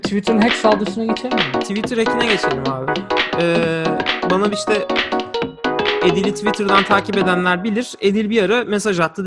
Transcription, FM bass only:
X:1
M:4/4
L:1/16
Q:"Swing 16ths" 1/4=134
K:Ebm
V:1 name="FM bass" clef=bass
E,,, z E,,, z3 B,,, E,,,4- E,,, z4 | A,,, z A,,, z3 E,, A,,,3 E,,, z4 G,,, | E,,, z E,,, z3 B,,, E,,,4- E,,, z4 | A,,, z A,,, z3 E,, A,,,3 z3 A,,2 G,,, |
E,,,2 z12 z2 |]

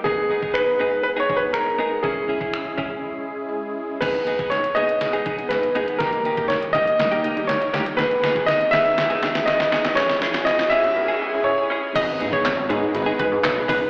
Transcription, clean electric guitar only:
X:1
M:4/4
L:1/16
Q:1/4=121
K:G#m
V:1 name="Clean electric guitar"
[B,DG]2 [B,DG] [B,DG] z2 [B,DG]2 z [B,DG] [B,DG] z3 [B,DG]2 | [CEG]2 [CEG] [CEG] z2 [CEG]2 z8 | [B,DG]2 [B,DG] [B,DG] z2 [B,DG]2 z [B,DG] [B,DG] z3 [B,DG]2 | [A,D=G]2 [A,DG] [A,DG] z2 [A,DG]2 z [A,DG] [A,DG] z3 [A,DG]2 |
[B,DG]2 [B,DG] [B,DG] z2 [B,DG]2 z [B,DG] [B,DG] z3 [B,DG]2 | [CEG]2 [CEG] [CEG] z2 [CEG]2 z [CEG] [CEG] z3 [CEG]2 | [B,DG]2 [B,DG] [B,DG] z2 [B,DG]2 z [B,DG] [B,DG] z3 [B,DG]2 |]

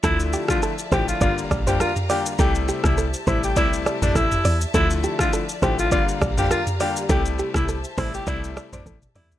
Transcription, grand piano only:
X:1
M:4/4
L:1/16
Q:"Swing 16ths" 1/4=102
K:Dm
V:1 name="Grand piano" clef=bass
[D,F,A,E]3 [D,F,A,E] z2 [D,F,A,E]2 [D,G,B,F]3 [D,G,B,F] z2 [D,G,B,F]2 | [C,G,A,E]3 [C,G,A,E] z2 [C,G,A,E]2 [C,G,A,E]3 [C,G,A,E] z4 | [D,F,A,E]3 [D,F,A,E] z2 [D,F,A,E]2 [D,G,B,F]3 [D,G,B,F] z2 [D,G,B,F]2 | [C,G,A,E]3 [C,G,A,E] z2 [C,G,A,E]2 [C,G,A,E]3 [C,G,A,E] z2 [C,G,A,E]2 |]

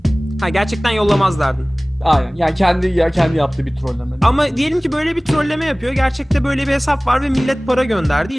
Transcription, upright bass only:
X:1
M:12/8
L:1/8
Q:3/8=58
K:Am
V:1 name="Upright bass" clef=bass
D,,3 C,,3 B,,,3 C,,3 | A,,,3 B,,,3 C,,3 D,,3 |]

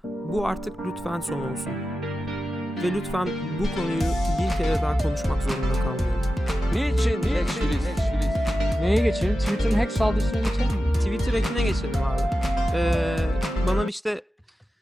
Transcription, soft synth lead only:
X:1
M:4/4
L:1/8
Q:1/4=121
K:Gm
V:1 name="Soft synth lead"
z8 | z8 | f4 d c2 c | c2 A4- A z |
=e4 d c2 c | z2 B4- B z | f4 d c2 c |]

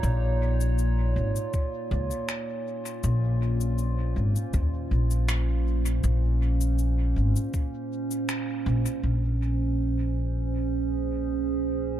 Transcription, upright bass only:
X:1
M:4/4
L:1/8
Q:1/4=80
K:Bbm
V:1 name="Upright bass" clef=bass
B,,,3 A,,, z D,, z2 | B,,,3 A,,, E,, B,,,3 | B,,,3 A,,, z3 B,,, | B,,,8 |]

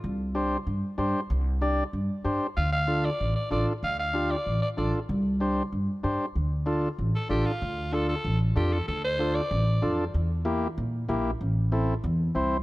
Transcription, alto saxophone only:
X:1
M:4/4
L:1/8
Q:1/4=190
K:Dm
V:1 name="Alto saxophone"
z8 | z8 | f f2 d2 d d z | f f2 d2 d d z |
z8 | z4 z A G F- | F2 A A2 z G A | A c2 d4 z |
z8 | z8 |]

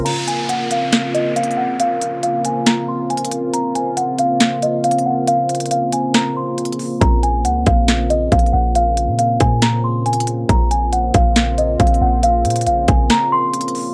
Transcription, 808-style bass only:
X:1
M:4/4
L:1/16
Q:1/4=138
K:Bbm
V:1 name="808-style bass" clef=bass
z16 | z16 | z16 | z16 |
B,,,4 D,,2 B,,,6 B,,,2 B,,,2- | B,,,3 B,,3 B,,8- B,,2 | B,,,6 B,,,6 B,,,2 B,,,2- | B,,,2 B,,2 B,,,2 B,,,2 z8 |]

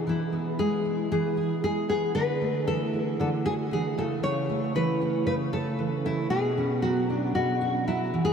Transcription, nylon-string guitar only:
X:1
M:4/4
L:1/16
Q:1/4=115
K:A
V:1 name="Nylon-string guitar"
E4 G4 G4 G2 G2 | B4 A4 A2 G2 G2 A2 | c4 B4 B2 A4 E2 | G4 F4 F4 E3 G |]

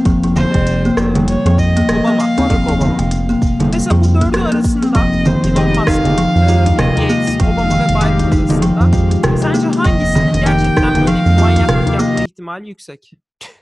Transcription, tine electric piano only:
X:1
M:4/4
L:1/16
Q:"Swing 16ths" 1/4=98
K:Fm
V:1 name="Tine electric piano"
z16 | z16 | z4 [A,EG]3 [A,EG] z2 [A,EG]3 [A,EG]3- | [A,EG]4 [A,EG]3 [A,EG] z2 [A,EG]3 [A,EG]3 |
z4 [B,EG]3 [B,EG] z2 [B,EG]3 [B,EG]3 |]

